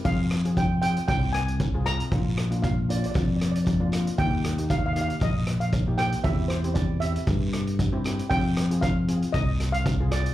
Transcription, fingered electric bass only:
X:1
M:4/4
L:1/8
Q:"Swing 16ths" 1/4=116
K:Fdor
V:1 name="Fingered electric bass" clef=bass
F,,4 C,,4 | B,,,4 F,,4 | E,,4 B,,,4 | =E,,4 G,,4 |
F,,4 C,,4 |]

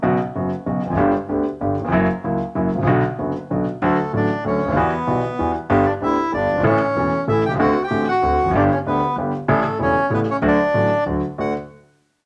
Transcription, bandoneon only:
X:1
M:3/4
L:1/16
Q:1/4=191
K:Bm
V:1 name="Bandoneon"
z12 | z12 | z12 | z12 |
[K:D] [A,A]4 [Dd]4 [Cc]4 | [B,B]8- [B,B]2 z2 | [B,B]2 [Dd]2 [Ee]4 [Dd]4 | [Cc]8 [Ee]2 [Gg]2 |
[Ff]3 [Gg]3 [Ff]6 | [Dd]2 [Cc]2 [B,B]4 z4 | [A,A]4 [Cc]4 [B,B]2 [Cc]2 | [Dd]8 z4 |
f2 z8 z2 |]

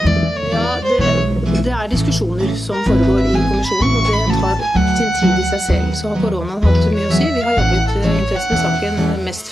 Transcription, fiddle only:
X:1
M:4/4
L:1/8
Q:"Swing" 1/4=128
K:A
V:1 name="Fiddle"
d c d =c ^c z3 | z3 _B =B e g b | c' b a g f4- | f2 z2 B c e =f |
f A c f3 z2 |]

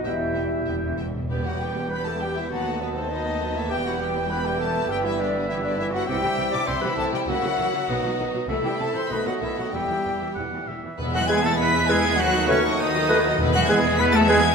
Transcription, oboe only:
X:1
M:2/4
L:1/16
Q:1/4=100
K:Em
V:1 name="Oboe"
g6 z2 | g8 | a8 | g8 |
e8 | e4 e4 | e4 ^d4 | e4 ^d4 |
e4 f2 e2 | [K:E] z F G A B2 G2 | F2 C2 D4 | z F G2 B A G2 |]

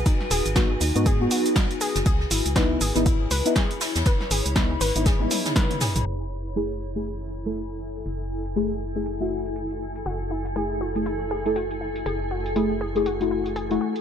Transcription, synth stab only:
X:1
M:4/4
L:1/16
Q:"Swing 16ths" 1/4=120
K:F#dor
V:1 name="Synth stab"
z4 [B,DF] z2 [B,DF] z [B,DF]6- [B,DF] | z4 [B,DE]2 z [B,DE] z3 [B,DE] z4 | z4 [B,DE] z2 [B,DE] z [B,DE]6- [B,DE] | z4 [A,EG]2 z [A,EG] z3 [A,EA] z4 |
z4 [A,EG] z2 [A,EG] z [A,EF]6- [A,EF]- | [A,EF]4 [A,EG]2 z [A,EG] z3 [A,EA] z4 | z4 [A,EG] z2 [A,EG] z [A,EF]4 [A,EF]2 z |]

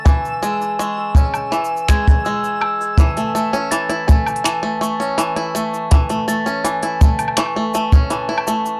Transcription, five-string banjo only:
X:1
M:4/4
L:1/16
Q:1/4=82
K:A
V:1 name="Five-string banjo"
E,2 G,2 G,2 C2 E,2 G,2 G,4 | E, A, A, C E, E A,2 E, A, A, C E, E A,2 | E, A, A, C E, E A,2 E, A, A, C E, E A,2 |]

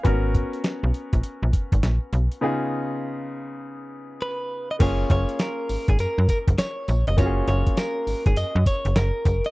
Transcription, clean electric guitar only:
X:1
M:4/4
L:1/16
Q:"Swing 16ths" 1/4=101
K:F#
V:1 name="Clean electric guitar"
z16 | z12 B3 d | c2 c2 A3 G A2 A2 c3 d | c2 c2 A3 G d2 c2 A3 d |]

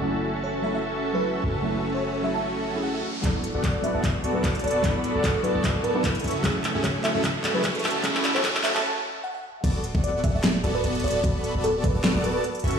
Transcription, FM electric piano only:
X:1
M:4/4
L:1/16
Q:"Swing 16ths" 1/4=150
K:Dlyd
V:1 name="FM electric piano"
z4 c z e e z3 B z4 | z3 c3 e a z4 f f z2 | z4 d z e e z3 B z2 d z | z4 A z B B z2 B4 z2 |
z4 c z e e z3 B z4 | z3 c3 e a z4 f f z2 | z4 d z e e z3 B z2 d z | z4 A z B B z2 B4 z2 |]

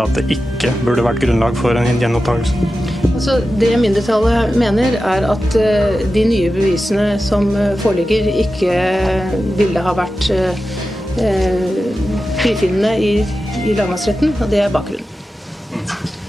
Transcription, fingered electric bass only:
X:1
M:5/4
L:1/16
Q:1/4=101
K:Cm
V:1 name="Fingered electric bass" clef=bass
C,,2 C,,4 C,,2 C,,6 C,,2 C,, z C,, z | C,,2 C,,6 C,,6 C,,2 B,,,2 C,,2 | C,,2 C,,4 C,,2 C,,6 C,,2 C,, z C,, z | C,,2 C,,6 C,,6 C,,2 G,,2 z2 |
C,,2 C,,4 C,,2 C,,6 C,,2 C,, z C,, z |]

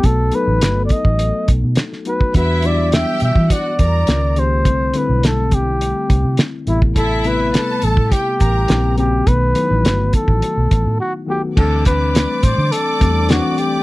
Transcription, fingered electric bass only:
X:1
M:4/4
L:1/16
Q:1/4=104
K:Bphr
V:1 name="Fingered electric bass" clef=bass
B,,,2 z A,,, z3 A,,,2 z B,,, B,, z4 | E,,4- E,, z B,, E, z2 E,,2 ^C,,4 | C,,2 z B,,,6 z C,, C, z2 A,,,2- | A,,,4- A,,, z A,,, A,, z2 A,,,2 ^A,,,4 |
B,,,2 z A,,, G,,,2 z A,,, z B,,, A,,, A,, z4 | D,,4- D,, z A,, D, z2 E,,3 z3 |]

